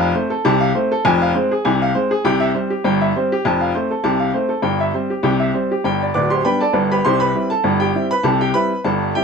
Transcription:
0.00 F5
0.15 A3 C4 C5
0.30 A4
0.45 C2 C3 A5
0.61 F5
0.75 A3 C4 C5
0.92 A4
1.05 F1 F2 G#5
1.22 F5
1.35 G#3 C4 C5
1.51 G#4
1.65 C2 C3 G#5
1.82 F5
1.95 G#3 C4 C5
2.11 G#4
2.25 C2 C3 G5
2.40 E5
2.55 G3 C4 C5
2.70 G4
2.84 G1 G2 G5
3.01 E5
3.16 G3 C4 C5
3.32 G4
3.45 F1 F2 A5
3.61 F5
3.75 A3 C4 C5
3.91 A4
4.04 C2 C3 A5
4.20 F5
4.34 A3 C4 C5
4.49 A4
4.62 G1 G2 G5
4.80 E5
4.94 G3 C4 C5
5.10 G4
5.23 C2 C3 G5
5.40 E5
5.54 G3 C4 C5
5.71 G4
5.84 G1 G2 G5
6.02 D5
6.14 D1 D2 B4 D5 D6
6.30 G4 C5 C6
6.45 G3 B3 D4 B4 G5 B5
6.61 A4 D5 A5
6.73 G1 G2 B4
6.92 G4 B4 B5
7.05 C2 C3 C5 C6
7.20 B4 B5
7.35 G3 C4 E4
7.50 A4 A5
7.64 G1 G2
7.80 G4 G5
7.95 G3 C4 E4
8.11 B4 B5
8.23 C2 C3 A4 A5
8.41 G4 G5
8.54 G3 C4 E4 B4 B5
8.84 G1 G2 A4 A5
9.15 G3 C4 E4 G4 G5

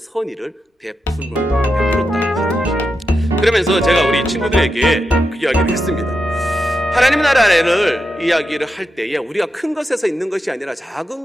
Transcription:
1.06 D#2, high bongo, high conga
1.21 high bongo, high conga, claves
1.35 C#4 F4 F#4 G#4, high bongo, high conga
1.50 C2 A#3 C#5
1.57 C#4 F4 F#4 G#4
1.64 G#3 C5, high bongo, high conga, claves
1.78 A#3 E4 G#4, high bongo, high conga
1.93 F2, high bongo, low bongo, high conga
2.07 F3 G#4, high bongo, high conga
2.22 high bongo, high conga, claves
2.36 G3 G#3 D#4 G4 A#4, high bongo, high conga
2.50 G#3 C5, high bongo, high conga
2.64 A#1 F#3 G#3 D#4 G#4 A#4, high bongo, high conga, claves
2.80 high bongo, high conga
2.94 D2, high conga
3.08 D#2, high bongo, low bongo, high conga, claves
3.23 high bongo, high conga
3.31 G#3 D4 F#4
3.38 high bongo, high conga
3.52 high bongo, high conga, claves
3.67 F#3 G#3 C#4 F4, high bongo, high conga
3.80 A#1 A#3 C#5
3.89 F#3 G#3 C#4 F4
3.96 high bongo, high conga, claves
4.10 F#3 G#3 C#4 F4, high bongo, high conga
4.24 D#2, high bongo, low bongo, high conga
4.40 G#3 B4, high bongo
4.53 D#2 F#3 A#3 C#4 D#4 A#4, low bongo, high conga, claves
4.82 D#2 F#3 A#3 C#4 D#4 A#4, low bongo, high conga, claves
5.10 D#2 F#3 A#3 C#4 D#4 A#4, low bongo, high conga, claves
5.54 D#2 F#3 A#3 C#4 D#4 A#4, low bongo, high conga, claves
5.67 D#2 A#2 F#3 G#3 C#4 D#5, low bongo, low conga, claves
5.71 F4

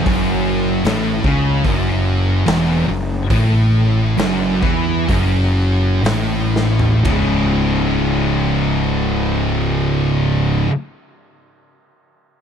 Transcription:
0.06 F#1 F#2, kick, open hi-hat
0.85 A1 A2, snare, open hi-hat
1.24 C#2 C#3, kick
1.64 F#1 F#2, kick, open hi-hat
2.46 E1 E2, snare, open hi-hat
2.89 F#1 F#2
3.30 A1 A2, kick, open hi-hat
4.17 F#1 F#2, snare, open hi-hat
4.63 E2 E3, kick
5.08 F#1 F#2, kick, open hi-hat
6.03 A1 A2, snare, open hi-hat
6.56 snare
6.79 floor tom
7.05 C#1 C#2 G#2 C#3 G#3, kick, floor tom, ride bell
7.09 E4

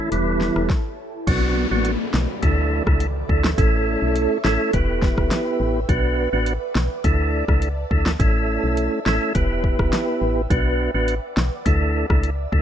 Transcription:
0.12 E1 E3 G3 B3 E4, closed hi-hat
0.41 snare
0.56 E1, cross-stick
0.70 kick, snare
1.27 B1 F#3 B3 D4 F#4 D5, kick, closed hi-hat, crash, downlifter
1.71 A1 F#3 B3 D4 F#4
1.85 closed hi-hat
2.14 B1, snare
2.42 D2 A3 D4 E4 A4 E5, kick, closed hi-hat
2.86 C#2 A3 D4 E4 A4, kick, cross-stick
3.00 closed hi-hat
3.29 D2 A3 D4 E4 A4, kick
3.44 snare
3.58 A1 A3 C#4 E4 A4, kick, closed hi-hat
4.02 B1
4.16 closed hi-hat
4.44 A1 A3 C#4 E4 A4, snare
4.73 E1 B3 E4 G4 B4, kick, closed hi-hat
5.02 kick, snare
5.18 E1, kick, cross-stick
5.31 snare, closed hi-hat
5.60 A1
5.89 B1 B3 D4 F#4 B4 D5, kick, closed hi-hat
6.33 A1 B3 D4 F#4 B4
6.46 closed hi-hat
6.75 B1, snare
7.04 D2 A3 D4 E4 A4 A5 E6, kick, closed hi-hat
7.48 C#2 A3 D4 E4 A4, kick, cross-stick
7.62 closed hi-hat
7.91 D2 A3 D4 E4 A4, kick
8.06 snare
8.19 A1 A3 C#4 E4 A4 E5, kick, closed hi-hat
8.64 B1
8.77 closed hi-hat
9.06 A1 A3 C#4 E4 A4, snare
9.35 E1 B3 E4 G4 B4, kick, closed hi-hat
9.64 kick
9.79 E1, kick, cross-stick
9.93 snare, closed hi-hat
10.22 A1
10.50 B1 B3 D4 F#4 B4 D5, kick, closed hi-hat
10.94 A1 B3 D4 F#4 B4
11.08 closed hi-hat
11.37 B1, snare
11.65 D2 A3 D4 E4 A4 E5 A5, kick, closed hi-hat
12.10 C#2 A3 D4 E4 A4, kick, cross-stick
12.23 closed hi-hat
12.52 D2 A3 D4 E4 A4, kick

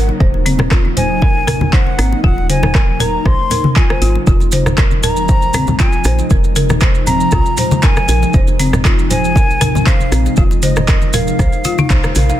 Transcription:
Already playing: G#1 C#3 F#3 A#3 D#4
0.09 muted conga
0.20 D#1 C5, kick, high conga
0.34 muted conga
0.46 C4, open hi-hat, mid tom
0.59 cross-stick, muted conga, high conga, low conga
0.71 F4, kick, cross-stick, clap
0.85 high conga
0.97 C5 G#5, open hi-hat, muted conga, low conga
1.22 G#1 A#4, kick, muted conga, high conga
1.47 A#4, cross-stick, open hi-hat, mid tom, muted conga, high conga, low conga
1.61 high conga, low conga
1.73 C5 F#5, kick, clap
1.87 muted conga
1.98 G#1 C4, cross-stick, open hi-hat
2.12 muted conga
2.24 D#1 F4 F#5, kick, high conga
2.38 muted conga
2.50 C5 G#5, open hi-hat, mid tom
2.63 cross-stick, muted conga, high conga, low conga
2.75 A#4, kick, cross-stick, clap
3.00 A#4 A#5, open hi-hat, muted conga, low conga
3.26 A#1 C5 C6, kick, cross-stick, muted conga
3.50 A#4, open hi-hat, muted conga, high conga, low conga
3.64 mid tom, high conga
3.76 F4 G#5, kick, clap
3.90 C5, cross-stick, muted conga, high conga
4.02 G#1 F4, open hi-hat
4.15 muted conga
4.27 F1 C3 F3 G#3 D#4 F4, kick, high conga, maracas
4.40 muted conga, maracas
4.52 C5, open hi-hat, mid tom, maracas
4.66 cross-stick, muted conga, high conga, low conga, maracas
4.77 A#4, kick, cross-stick, clap, maracas
4.91 high conga, maracas
5.03 A#4 A#5, open hi-hat, muted conga, low conga, maracas
5.16 maracas
5.28 A#1 C5, kick, muted conga, high conga, maracas
5.42 maracas
5.54 C4, cross-stick, open hi-hat, mid tom, muted conga, high conga, low conga, maracas
5.67 high conga, low conga, maracas
5.79 F4 G#5, kick, clap, maracas
5.92 muted conga, maracas
6.04 A#1 C5, cross-stick, open hi-hat, maracas
6.19 muted conga, maracas
6.30 F1 A#4, kick, high conga, maracas
6.44 muted conga, maracas
6.56 A#4, open hi-hat, mid tom, maracas
6.69 cross-stick, muted conga, high conga, low conga, maracas
6.81 C5, kick, cross-stick, clap, maracas
6.95 maracas
7.07 C4 A#5, open hi-hat, muted conga, low conga, maracas
7.20 maracas
7.31 C2 F4, kick, cross-stick, muted conga, maracas
7.46 maracas
7.57 C5, open hi-hat, muted conga, high conga, low conga, maracas
7.71 mid tom, high conga, maracas
7.82 A#4 G#5, kick, clap, maracas
7.96 cross-stick, muted conga, high conga, maracas
8.08 A#1 A#4, open hi-hat, maracas
8.22 muted conga, maracas
8.33 F1 C5, kick, high conga, maracas
8.47 muted conga, maracas
8.59 C4, open hi-hat, mid tom, maracas
8.73 cross-stick, muted conga, high conga, low conga, maracas
8.85 F4, kick, cross-stick, clap, maracas
8.99 high conga, maracas
9.10 C5 G#5, open hi-hat, muted conga, low conga, maracas
9.24 maracas
9.35 A#1 A#4, kick, muted conga, high conga, maracas
9.50 maracas
9.61 A#4, cross-stick, open hi-hat, mid tom, muted conga, high conga, low conga, maracas
9.75 high conga, low conga, maracas
9.87 C5 F5, kick, clap, maracas
10.00 muted conga, maracas
10.12 A#1 C4, cross-stick, open hi-hat, maracas
10.26 muted conga, maracas
10.36 F1 F4 F5, kick, high conga, maracas
10.51 muted conga, maracas
10.62 C5 D#5, open hi-hat, mid tom, maracas
10.76 cross-stick, muted conga, high conga, low conga, maracas
10.88 A#4, kick, cross-stick, clap, maracas
11.02 high conga, maracas
11.13 A#4 F5, open hi-hat, muted conga, low conga, maracas
11.27 maracas
11.39 C2 C5, kick, cross-stick, muted conga, maracas
11.53 maracas
11.64 F4, open hi-hat, muted conga, high conga, maracas
11.78 D#4, mid tom, high conga, maracas
11.90 A#1 C5, kick, clap, maracas
12.04 cross-stick, muted conga, high conga, maracas
12.15 A#1 A#4 F5, open hi-hat, mid tom, maracas
12.29 F5, muted conga, maracas

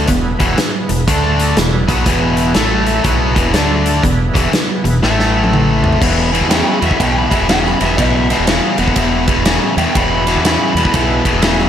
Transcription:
0.05 E1 E2 B2 B3 E4 G#4 B4, kick, closed hi-hat
0.39 E1 E2 B2 E3, kick, closed hi-hat
0.56 muted distorted electric guitar stroke, muted fingered electric bass stroke, snare, closed hi-hat
0.89 E1 E2 B2, closed hi-hat
1.07 D2 D3 A3 D4 A4 D5, kick, closed hi-hat
1.40 closed hi-hat
1.56 E1 E2 B2 B3 E4 G#4 B4, snare, closed hi-hat
1.88 B1 B2 F#3 B3, kick, closed hi-hat
2.05 E1 E2 B2 E3, kick, closed hi-hat
2.37 closed hi-hat
2.54 A1 A2 E3 A3 E4 A4 E5, snare, closed hi-hat
2.87 closed hi-hat
3.03 B1 B2 F#3 B3 E4 G#4 B4, kick, closed hi-hat
3.35 E1 E2 B2 E3, kick, closed hi-hat
3.53 D2 D3 A3 D4 A4 D5, snare, closed hi-hat
3.86 closed hi-hat
4.03 E1 E2 B2 B3 E4 G#4 B4, kick, closed hi-hat
4.34 E1 E2 B2 E3, kick, closed hi-hat
4.52 muted distorted electric guitar stroke, muted fingered electric bass stroke, snare, closed hi-hat
4.84 E1 E2 B2, closed hi-hat
5.02 A1 A2 E3 A3 E4 A4 E5, snare
5.19 snare
5.44 high tom
5.53 mid tom
5.71 A3 B3
5.77 C4 D4
5.83 E4 F4, floor tom
5.88 G4 A4
5.93 B4 C5, floor tom
6.00 E1 E2 B2 E4 G#4 B4 D5 E5, kick, crash
6.32 E2 B2, ride
6.41 E2
6.49 E2 C#3 G5, snare, ride
6.68 B5
6.81 E2 B2 E5, ride
6.91 kick
7.00 B1 E2 B2 G5, kick, ride
7.18 B5
7.30 E2 B2 E5, kick, ride
7.41 E1
7.49 E2 C#3 G5, snare, ride
7.65 B5, snare
7.80 E1 E2 B2 E5, ride
7.98 B1 E2 B2 E5, kick, ride
8.30 E2 B2, snare, ride
8.38 E1
8.47 E2 C#3, snare, ride
8.78 E1 E2 B2, ride
8.88 kick
8.96 E1 E2 B2, kick, ride
9.27 E2 B2, kick, ride
9.36 E1
9.45 E2 C#3, snare, ride
9.77 E2 B2 G5, ride
9.94 E1 E2 B2 E4 G#4 B4 E5 B5, kick, ride
10.27 E2 B2 D6, snare, ride
10.35 E2
10.45 E2 C#3 B5, snare, ride
10.75 E2 B2, ride
10.85 kick
10.94 B1 E2 B2, kick, ride
11.25 E2 B2, kick, ride
11.33 E1
11.42 E2 C#3, snare, ride
11.58 snare

